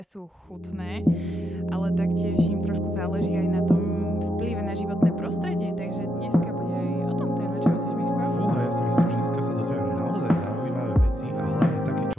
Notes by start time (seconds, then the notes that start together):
0.41 F2 F3 G#3 D#4 G4
1.07 snare
2.39 snare
3.21 snare
3.71 snare
5.03 snare
5.69 A#2 F3 C4 C#4 G#4
6.34 snare
7.66 snare
8.49 snare
8.98 snare
10.30 snare
10.96 G#2 D#3 A#3 G4, kick
11.62 snare